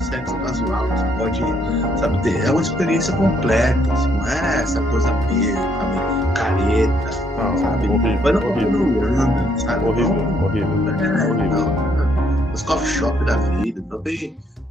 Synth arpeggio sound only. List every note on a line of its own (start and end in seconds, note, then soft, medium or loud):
0.39 0.45 C#4 loud
0.54 0.60 A#3 medium
0.65 0.68 F#4 medium
0.80 0.86 F#4 medium
1.17 1.25 A#3 loud
1.31 1.38 B3 medium
1.68 1.74 A#3 loud
1.94 1.98 C4 medium
2.46 2.52 D#4 loud
2.61 2.67 A#3 medium
2.72 2.77 A#4 medium
2.86 2.93 A#3 loud
2.98 3.03 G4 medium
3.23 3.29 A#3 loud
3.38 3.41 A#4 loud
3.75 3.81 C4 loud
4.01 4.05 C#4 medium
4.53 4.59 D#4 loud
4.68 4.74 C#4 loud
4.79 4.82 G#4 medium
4.93 5.00 G#4 medium
5.30 5.39 A#3 loud
5.45 5.52 C#4 medium
5.82 5.88 A#3 loud
6.08 6.11 C#4 medium
6.60 6.65 F4 loud
6.74 6.81 C#4 loud
6.86 6.89 G#4 medium
7.00 7.07 G#4 medium
7.37 7.46 A#3 loud
7.52 7.59 C#4 medium
7.89 7.95 A#3 loud
8.15 8.18 B3 medium
8.66 8.72 C#4 loud
8.81 8.88 B3 loud
8.92 8.96 F#4 medium
9.07 9.14 F#4 medium
9.44 9.53 A#3 loud
9.59 9.65 B3 medium
9.96 10.02 A#3 loud
10.22 10.25 C4 medium
10.73 10.79 D#4 loud
10.88 10.95 C4 loud
10.99 11.05 D#4 medium
11.14 11.18 A#3 loud
11.25 11.31 C4 medium
11.51 11.57 D#4 medium
11.66 11.72 G#4 medium
12.03 12.09 C4 loud
12.29 12.32 C#4 medium
12.80 12.86 D#4 loud
12.95 13.02 C#4 loud
13.06 13.10 G#4 medium
13.21 13.28 G#4 medium
13.58 13.64 A#3 loud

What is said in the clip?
sexo casual, você pode, sabe, ter, é uma experiência completa, assim, não é essa coisa B, sabe, careta, não, sabe? Horrível, vai na horrível, Copa na Holanda, sabe? Horrível, não, horrível, é, horrível. Então, sabe? Os coffee shop da vida, também,